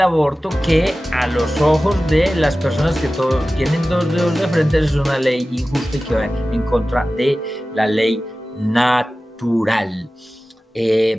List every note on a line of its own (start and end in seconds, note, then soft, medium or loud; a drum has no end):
0.49 0.85 A1 loud
0.49 1.35 A3 medium
0.49 1.36 C4 medium
0.49 3.11 C4 medium
0.49 1.90 G4 medium
0.49 1.37 G4 medium
0.49 3.11 B5 medium
0.49 kick loud
0.49 closed hi-hat loud
0.49 ride loud
0.54 1.38 C5 loud
0.61 snare medium
0.68 kick loud
0.68 cross-stick soft
0.68 closed hi-hat medium
0.68 ride medium
0.68 tambourine medium
0.86 snare loud
0.86 closed hi-hat medium
0.86 ride medium
0.95 snare medium
0.95 closed hi-hat soft
1.04 1.12 E1 medium
1.04 1.58 C5 loud
1.04 cross-stick soft
1.04 open hi-hat medium
1.04 ride medium
1.04 tambourine medium
1.13 1.90 D2 loud
1.22 closed hi-hat loud
1.22 ride medium
1.30 cross-stick soft
1.30 snare soft
1.36 1.88 A3 medium
1.36 1.89 C4 medium
1.36 1.90 G4 medium
1.36 snare medium
1.36 closed hi-hat medium
1.36 open hi-hat medium
1.36 tambourine medium
1.42 1.91 B4 medium
1.48 tambourine soft
1.56 1.84 E5 loud
1.56 snare loud
1.56 closed hi-hat loud
1.56 ride medium
1.74 open hi-hat medium
1.74 ride medium
1.74 tambourine medium
1.82 1.92 F#5 medium
1.82 closed hi-hat soft
1.82 ride soft
1.89 2.42 D2 medium
1.89 2.75 F#3 medium
1.89 2.76 C4 medium
1.89 3.12 E4 medium
1.89 2.77 E4 medium
1.89 4.68 F#4 medium
1.89 2.27 E5 loud
1.89 kick loud
1.89 closed hi-hat loud
1.89 ride loud
1.94 2.78 B4 medium
2.09 kick loud
2.09 cross-stick soft
2.09 closed hi-hat medium
2.09 ride medium
2.09 tambourine medium
2.26 3.13 D5 loud
2.26 snare loud
2.26 closed hi-hat medium
2.26 ride medium
2.35 closed hi-hat soft
2.44 2.52 A1 medium
2.44 open hi-hat medium
2.44 ride medium
2.44 tambourine medium
2.53 2.77 F#2 loud
2.61 closed hi-hat loud
2.61 ride medium
2.70 snare medium
2.77 3.12 D2 medium
2.77 3.12 F#3 loud
2.77 3.12 C4 medium
2.77 3.13 E4 medium
2.77 3.13 B4 loud
2.77 kick medium
2.77 snare loud
2.77 closed hi-hat medium
2.77 ride medium
2.77 tambourine medium
2.87 tambourine soft
2.96 snare loud
2.96 closed hi-hat medium
2.96 ride medium
3.05 snare loud
3.05 ride medium
3.13 4.69 G3 medium
3.13 6.07 D4 medium
3.13 open hi-hat medium
3.13 tambourine medium
3.22 cross-stick medium
3.22 closed hi-hat soft
3.22 ride medium
3.28 3.64 E2 loud
3.28 4.14 G3 medium
3.28 4.15 E4 medium
3.28 4.16 F#4 medium
3.28 kick loud
3.28 closed hi-hat loud
3.28 ride loud
3.33 4.17 D5 loud
3.39 snare medium
3.48 kick loud
3.48 cross-stick soft
3.48 closed hi-hat medium
3.48 ride medium
3.48 tambourine medium
3.65 snare loud
3.65 closed hi-hat medium
3.65 ride medium
3.75 snare medium
3.75 closed hi-hat soft
3.83 3.91 B1 medium
3.83 4.37 B4 loud
3.83 cross-stick soft
3.83 open hi-hat medium
3.83 ride medium
3.83 tambourine medium
3.92 4.69 A2 medium
4.01 closed hi-hat medium
4.01 ride medium
4.09 cross-stick soft
4.09 snare soft
4.15 4.67 G3 medium
4.15 4.68 E4 medium
4.15 4.69 F#4 medium
4.15 snare soft
4.15 closed hi-hat medium
4.15 open hi-hat medium
4.15 tambourine medium
4.20 4.69 D5 medium
4.27 tambourine soft
4.35 4.70 D5 loud
4.35 snare loud
4.35 closed hi-hat medium
4.35 ride medium
4.53 open hi-hat medium
4.53 ride medium
4.53 tambourine medium
4.61 closed hi-hat soft
4.61 ride soft
4.70 6.08 C3 medium
4.70 6.08 B3 medium
4.70 6.08 E4 medium
4.70 kick loud
4.70 closed hi-hat medium
4.88 kick loud
4.88 cross-stick soft
4.88 closed hi-hat medium
4.88 tambourine medium
5.05 snare loud
5.05 closed hi-hat medium
5.14 closed hi-hat soft
5.23 open hi-hat medium
5.23 tambourine medium
5.32 closed hi-hat soft
5.40 closed hi-hat medium
5.57 kick medium
5.57 closed hi-hat medium
5.57 tambourine medium
5.67 tambourine soft
5.75 snare loud
5.75 closed hi-hat medium
5.84 kick medium
5.92 open hi-hat medium
5.92 tambourine medium
6.01 cross-stick soft
6.01 closed hi-hat soft
6.06 7.11 A1 loud
6.06 10.33 A3 medium
6.06 10.34 C4 medium
6.06 9.65 C4 medium
6.06 9.65 G4 medium
6.06 9.65 A4 loud
6.06 9.65 B4 medium
6.06 kick loud
6.11 10.36 G4 medium
6.11 10.37 B4 medium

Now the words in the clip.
aborto que a los ojos de las personas que tienen dos dedos de frente es una ley injusta y que va en contra de la ley natural. Eh,